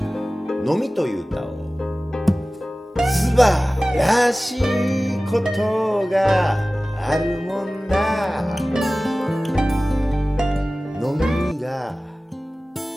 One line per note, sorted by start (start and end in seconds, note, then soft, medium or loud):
0.00 0.15 D#4 medium
0.00 2.10 D#4 medium
0.00 0.14 G#4 medium
0.00 0.13 C5 medium
0.00 2.11 G#5 loud
0.14 0.47 D#4 soft
0.14 0.48 G#4 medium
0.14 0.48 C5 medium
0.48 0.97 D#4 medium
0.48 0.97 G#4 loud
0.48 0.95 C5 loud
0.96 1.31 D#4 soft
0.96 1.31 G#4 medium
0.96 1.31 C5 medium
1.31 2.38 D#2 medium
1.31 1.80 D#4 medium
1.31 1.79 G#4 medium
1.31 1.78 C5 medium
1.79 2.12 D#4 medium
1.79 2.12 G#4 medium
1.79 2.12 C5 medium
2.13 2.61 D#4 medium
2.13 2.61 G4 medium
2.13 2.61 G#4 medium
2.13 2.59 C5 medium
2.61 2.95 D#4 soft
2.61 2.96 G#4 medium
2.61 2.95 C5 medium
2.95 4.03 C2 loud
2.95 3.44 D#4 medium
2.95 3.43 G4 medium
2.95 3.44 A#4 medium
2.95 3.42 C5 medium
2.95 3.81 G5 loud
3.43 3.76 D#4 soft
3.43 3.77 G4 soft
3.43 3.78 C5 medium
3.76 4.26 D#4 medium
3.76 4.25 G4 medium
3.76 4.25 A#4 medium
3.76 4.24 C5 medium
3.81 4.64 F5 medium
4.25 4.59 D#4 soft
4.25 4.60 G4 soft
4.25 4.60 C5 soft
4.59 5.67 G2 loud
4.59 5.08 D#4 medium
4.59 5.07 G4 medium
4.59 5.08 A#4 medium
4.59 5.06 C5 medium
4.64 5.45 D#5 medium
5.08 5.41 D#4 soft
5.08 5.42 G4 soft
5.08 5.42 C5 medium
5.42 5.90 D#4 medium
5.42 5.90 G4 medium
5.42 5.90 A#4 medium
5.42 5.89 C5 medium
5.42 5.57 D#5 medium
5.57 6.29 D5 medium
5.90 6.23 D#4 soft
5.90 6.23 G4 soft
5.90 6.25 C5 medium
6.24 7.32 G#1 medium
6.24 6.73 D#4 medium
6.24 6.72 G4 medium
6.24 6.72 G#4 medium
6.24 6.71 C5 medium
6.28 7.11 C5 medium
6.73 7.07 D#4 soft
6.73 7.07 G#4 soft
6.73 7.07 C5 medium
7.07 7.55 D#4 medium
7.07 7.55 G4 medium
7.07 7.54 G#4 medium
7.07 7.53 C5 medium
7.12 7.93 D#5 medium
7.54 7.89 D#4 soft
7.54 7.89 G#4 soft
7.54 7.89 C5 soft
7.89 8.97 D#2 medium
7.89 8.69 G#3 medium
7.89 8.37 D#4 medium
7.89 8.37 G4 medium
7.89 8.37 G#4 medium
7.89 8.36 C5 medium
7.89 8.76 D5 medium
8.37 8.71 D#4 soft
8.37 8.72 G#4 soft
8.37 8.71 C5 medium
8.71 9.34 G#3 medium
8.71 9.20 D#4 medium
8.71 9.20 G4 medium
8.71 9.19 G#4 medium
8.71 9.18 C5 medium
8.76 9.35 C5 medium
9.19 9.54 D#4 soft
9.19 9.53 G#4 medium
9.19 9.54 C5 medium
9.54 10.62 G1 loud
9.54 10.34 D4 medium
9.54 10.03 F4 medium
9.54 10.02 G4 medium
9.54 10.02 B4 medium
9.54 10.01 D5 medium
9.58 10.39 G5 loud
10.02 10.36 F4 soft
10.02 10.37 G4 soft
10.02 10.37 D5 medium
10.37 11.17 D4 medium
10.37 10.86 F4 medium
10.37 10.84 G4 medium
10.37 10.85 B4 medium
10.37 10.84 D5 medium
10.37 11.17 F5 medium
10.85 11.19 F4 soft
10.85 11.19 G4 soft
10.85 11.19 D5 soft
11.19 11.51 D2 medium
11.19 11.51 B3 medium
11.19 11.51 F4 medium
11.19 11.51 G4 medium
11.19 11.51 B4 medium
11.19 11.51 D5 medium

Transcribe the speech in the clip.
のみという歌を素晴らしいことがあるもんだ。のみが